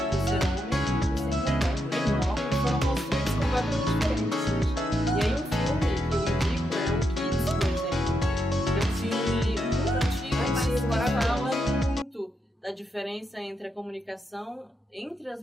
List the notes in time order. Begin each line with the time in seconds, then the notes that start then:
Already playing: C#3 F#3 A3 C#4 E4 F#4 A4 C#5
0.12 F#1, open hi-hat, shaker
0.27 F#5, closed hi-hat, shaker
0.42 F#2, kick, snare, clap, shaker
0.57 closed hi-hat, shaker
0.71 C#2 E3 B3 C#4 E4 G#4 B4 C#5, open hi-hat, shaker
0.87 B1, closed hi-hat, shaker
1.02 C#2, kick, shaker
1.17 closed hi-hat, shaker
1.32 E5, open hi-hat, shaker
1.47 C#2 C#4 E4 G#4 B4 D#5, closed hi-hat, shaker
1.62 C#3, kick, snare, clap, shaker
1.77 closed hi-hat, shaker
1.92 C#4 E4 G#4 B4 D#5, open hi-hat, shaker
2.07 C#2, closed hi-hat, shaker
2.22 kick, snare, shaker
2.37 C#4 E4 G#4 B4 C#5, snare, closed hi-hat, shaker
2.52 C#2 C#5, snare, open hi-hat, shaker
2.67 snare, closed hi-hat, shaker
2.82 C#3 B4, kick, snare, clap, shaker
2.97 snare, closed hi-hat, shaker
3.12 C#2 C#4 E4 G#4 B4 C#5 D#5, snare, open hi-hat, shaker
3.26 G#1, snare, closed hi-hat, shaker
3.42 A1 C#4 D#4 G#4 A4 B4, kick, crash
3.57 closed hi-hat, shaker
3.72 C#5, open hi-hat, shaker
3.87 A1 C#4 D#4 G#4 A4 B4, closed hi-hat, shaker
4.02 A2, kick, snare, clap, shaker
4.17 closed hi-hat, shaker
4.31 C#4 D#4 G#4 A4 C#5, clap, open hi-hat, shaker
4.47 A1, closed hi-hat, shaker
4.62 kick, shaker
4.76 C#4 D#4 G#4 A4 B4 E5, closed hi-hat, shaker
4.92 A1, open hi-hat, shaker
5.07 F#5, closed hi-hat, shaker
5.22 A2, kick, snare, clap, shaker
5.37 closed hi-hat, shaker
5.51 A1 C#4 D#4 G#4 A4 B4, open hi-hat, shaker
5.66 F#1, closed hi-hat, shaker
5.81 E1 C#3 F#3 C#4 E4 F#4 G#4 B4, kick, shaker
5.97 closed hi-hat, shaker
6.12 E5, open hi-hat, shaker
6.26 E1 C#4 E4 F#4 G#4 B4, closed hi-hat, shaker
6.41 E2, kick, snare, clap, shaker
6.57 closed hi-hat, shaker
6.71 C#4 E4 F#4 G#4 B4, open hi-hat, shaker
6.87 E1, closed hi-hat, shaker
7.02 kick, shaker
7.16 C#4 E4 F#4 G#4 C#5, closed hi-hat, shaker
7.31 E1, open hi-hat, shaker
7.47 E5, closed hi-hat, shaker
7.62 E2 C#5, kick, snare, clap, shaker
7.77 closed hi-hat, shaker
7.91 E1 C#4 E4 F#4 G#4 B4, open hi-hat, shaker
8.07 E1, closed hi-hat, shaker
8.21 F#1 F#3 A3 C#4 E4 F#4 A4 C#5, kick, shaker
8.37 closed hi-hat, shaker
8.51 C#5, open hi-hat, shaker
8.66 F#1 C#4 E4 F#4 A4 C#5, closed hi-hat, shaker
8.82 F#2, kick, snare, clap, shaker
8.97 closed hi-hat, shaker
9.12 C#4 E4 F#4 A4 B4, clap, open hi-hat, shaker
9.27 F#1, closed hi-hat, shaker
9.42 kick, shaker
9.56 C#4 E4 F#4 A4 D#5 E5, closed hi-hat, shaker
9.72 F#1, open hi-hat, shaker
9.87 F#5, closed hi-hat, shaker
10.02 F#2, kick, snare, clap, shaker
10.17 closed hi-hat, shaker
10.31 C#2 G#3 B3 C#4 E4 G#4 B4 C#5, open hi-hat, shaker
10.47 B1, closed hi-hat, shaker
10.62 C#2, kick, shaker
10.77 closed hi-hat, shaker
10.92 E5, open hi-hat, shaker
11.06 C#2 C#4 E4 G#4 B4 C#5, closed hi-hat, shaker
11.22 C#3, kick, snare, clap, shaker
11.37 closed hi-hat, shaker
11.51 C#4 E4 G#4 B4 D#5, open hi-hat, shaker
11.67 C#2, closed hi-hat, shaker
11.82 kick, shaker
11.97 C#4 E4 G#4 B4 C#5, closed hi-hat, shaker